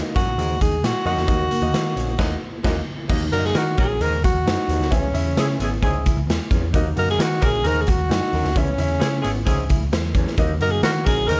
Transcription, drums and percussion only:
0.16 kick, closed hi-hat
0.39 closed hi-hat
0.61 kick, closed hi-hat
0.84 snare, closed hi-hat
1.06 open hi-hat
1.17 snare
1.28 kick, closed hi-hat
1.51 closed hi-hat
1.74 snare, closed hi-hat
1.97 closed hi-hat
2.19 kick, snare, crash
2.64 kick, snare, crash
3.09 kick, crash
3.33 closed hi-hat
3.45 snare
3.55 snare, closed hi-hat
3.77 kick, closed hi-hat
4.01 closed hi-hat
4.24 kick, closed hi-hat
4.47 snare, closed hi-hat
4.69 closed hi-hat
4.82 snare
4.92 kick, closed hi-hat
5.15 closed hi-hat
5.37 snare, closed hi-hat
5.60 closed hi-hat
5.83 kick, closed hi-hat
6.06 kick, closed hi-hat
6.30 snare, closed hi-hat
6.51 kick, closed hi-hat
6.74 kick, closed hi-hat
6.97 closed hi-hat
7.09 snare
7.20 snare, closed hi-hat
7.42 kick, closed hi-hat
7.64 closed hi-hat
7.87 kick, closed hi-hat
8.11 snare, closed hi-hat
8.32 open hi-hat
8.44 snare
8.56 kick, closed hi-hat
8.78 closed hi-hat
9.01 snare, closed hi-hat
9.24 closed hi-hat
9.47 kick, closed hi-hat
9.69 kick, closed hi-hat
9.93 snare, closed hi-hat
10.15 kick, closed hi-hat
10.27 snare
10.37 kick, closed hi-hat
10.61 closed hi-hat
10.83 snare, closed hi-hat
11.06 kick, closed hi-hat
11.29 closed hi-hat

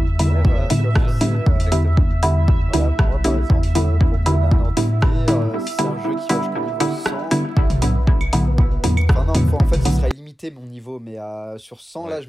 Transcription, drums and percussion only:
0.19 open hi-hat
0.45 kick
0.70 open hi-hat
0.96 kick, cross-stick
1.21 open hi-hat
1.46 kick
1.60 open hi-hat
1.72 open hi-hat
1.97 kick
2.23 open hi-hat
2.48 kick
2.74 open hi-hat
2.99 kick, cross-stick
3.24 open hi-hat
3.50 kick
3.63 open hi-hat
3.75 open hi-hat
4.01 kick
4.26 open hi-hat
4.51 kick
4.77 open hi-hat
5.02 kick, cross-stick
5.28 open hi-hat
5.67 open hi-hat
5.79 open hi-hat
6.29 open hi-hat
6.80 open hi-hat
7.06 cross-stick
7.31 open hi-hat
7.57 kick
7.70 open hi-hat, mid tom
7.82 open hi-hat
8.07 kick
8.21 claves
8.33 open hi-hat
8.58 kick
8.84 open hi-hat
8.97 claves
9.09 kick, cross-stick
9.34 open hi-hat, mid tom
9.60 kick
9.73 open hi-hat, mid tom
9.85 open hi-hat

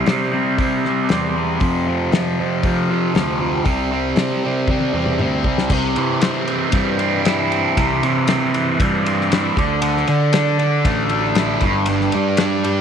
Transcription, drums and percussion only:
0.06 snare, open hi-hat
0.58 kick, open hi-hat
0.85 snare
1.09 snare, open hi-hat
1.60 kick, open hi-hat
2.12 snare, open hi-hat
2.64 kick, open hi-hat
3.15 snare, open hi-hat
3.65 kick, open hi-hat
4.16 snare, open hi-hat
4.67 kick, high tom
4.80 high tom
5.06 mid tom
5.19 mid tom
5.44 kick
5.58 snare
5.70 kick, crash
5.96 ride
6.21 snare, ride
6.48 ride
6.72 kick, ride
6.99 ride
7.25 snare, ride
7.52 ride
7.77 kick, ride
8.03 ride
8.28 snare, ride
8.54 ride
8.80 kick, ride
9.06 ride
9.21 snare
9.32 snare, ride
9.57 kick, ride
9.82 ride
9.97 snare
10.07 ride
10.33 snare, ride
10.59 ride
10.85 kick, ride
11.09 ride
11.35 snare, ride
11.61 kick, ride
11.86 ride
12.01 snare
12.12 ride
12.37 snare, ride
12.64 ride

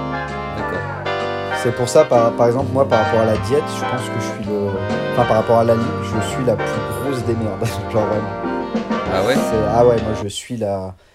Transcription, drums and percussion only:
0.28 closed hi-hat
0.58 open hi-hat
0.74 open hi-hat
1.20 cross-stick, closed hi-hat
1.66 open hi-hat
2.12 closed hi-hat
2.59 open hi-hat
3.05 cross-stick, closed hi-hat
3.35 kick, ride
3.97 closed hi-hat
4.27 open hi-hat
4.44 open hi-hat
4.74 kick
4.89 cross-stick, snare, closed hi-hat
5.19 kick, open hi-hat
5.35 open hi-hat
5.81 snare, closed hi-hat
6.11 kick, open hi-hat
6.27 open hi-hat
6.73 cross-stick, closed hi-hat
7.03 open hi-hat
7.19 open hi-hat
7.65 closed hi-hat
7.96 open hi-hat
8.12 open hi-hat
8.74 snare
8.90 snare
9.05 kick, crash
9.35 snare, ride
9.52 hi-hat pedal
9.98 ride

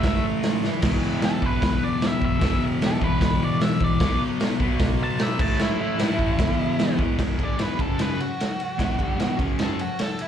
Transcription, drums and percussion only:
0.03 kick, snare, open hi-hat
0.43 snare, open hi-hat
0.64 snare
0.82 kick, snare, open hi-hat, crash
1.22 snare, open hi-hat
1.42 kick
1.62 kick, snare, open hi-hat
2.01 snare, open hi-hat
2.22 kick
2.41 kick, snare, open hi-hat
2.81 snare, open hi-hat
3.02 kick
3.21 kick, snare, open hi-hat
3.61 snare, open hi-hat
3.81 kick
4.00 kick, snare, open hi-hat
4.40 snare, open hi-hat
4.60 kick
4.79 kick, snare, open hi-hat
5.19 snare, open hi-hat
5.39 kick, crash
5.60 snare
5.99 snare, open hi-hat
6.19 kick
6.39 kick, snare, open hi-hat
6.79 snare, open hi-hat
6.99 kick
7.19 kick, snare, crash
7.39 kick, ride
7.59 snare, ride
7.79 kick, ride
7.99 snare, ride
8.20 ride
8.40 snare, ride
8.60 ride
8.79 kick, snare, ride
8.99 kick, ride
9.20 snare, ride
9.39 kick, ride
9.59 snare, ride
9.79 ride
9.99 snare, ride
10.19 ride

